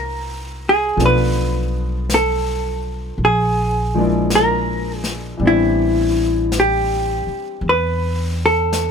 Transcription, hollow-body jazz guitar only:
0.00 0.64 A#4 medium
0.69 1.03 G#4 medium
1.06 2.09 B4 medium
2.14 3.24 A4 medium
3.25 4.35 G#4 medium
4.35 4.98 A#4 medium
4.98 5.22 G#4 medium
5.47 6.59 E4 medium
6.60 7.70 G4 medium
7.69 8.44 B4 medium
8.46 8.90 A4 medium

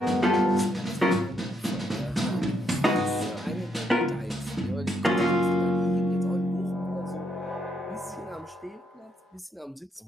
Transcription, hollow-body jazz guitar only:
0.00 0.19 G#3 medium
0.00 0.20 B3 medium
0.00 0.20 F#4 medium
0.00 0.20 A#4 medium
0.22 0.57 G3 medium
0.22 0.57 B3 medium
0.22 0.57 F4 medium
0.22 0.58 A4 medium
1.01 1.11 F#3 medium
1.01 1.11 C#4 medium
1.01 1.11 F4 medium
1.01 1.11 A#4 medium
2.84 3.19 G#3 medium
2.84 3.19 D#4 medium
2.84 3.19 F#4 medium
2.84 3.20 B4 medium
3.90 4.00 B3 medium
3.90 4.01 F4 medium
3.90 4.01 A#4 medium
5.05 5.16 F#3 medium
5.05 5.16 A#3 medium
5.05 5.17 C#4 medium
5.05 5.17 F4 medium
5.17 8.36 F#3 medium
5.17 8.38 A#3 medium
5.17 8.38 C#4 medium
5.17 8.40 F4 medium

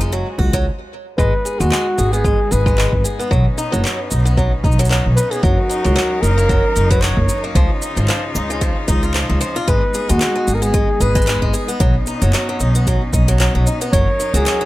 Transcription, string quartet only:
0.00 0.11 C#3 medium
0.00 0.62 C#4 medium
0.00 0.11 D#4 medium
0.00 0.11 F4 medium
0.12 0.65 G#3 medium
0.12 0.65 F#4 medium
1.19 3.29 G#3 medium
1.19 5.40 B3 medium
1.19 13.89 D#4 medium
3.31 9.64 C#4 medium
5.43 7.54 F#3 medium
5.43 7.54 A#4 medium
7.55 9.66 C#3 medium
7.55 9.66 F4 medium
9.68 11.78 G#3 medium
9.68 13.89 B3 medium
11.80 13.91 C#4 medium
13.94 14.65 F#3 medium
13.94 14.65 C#4 medium
13.94 14.65 D#4 medium
13.94 14.65 A#4 medium

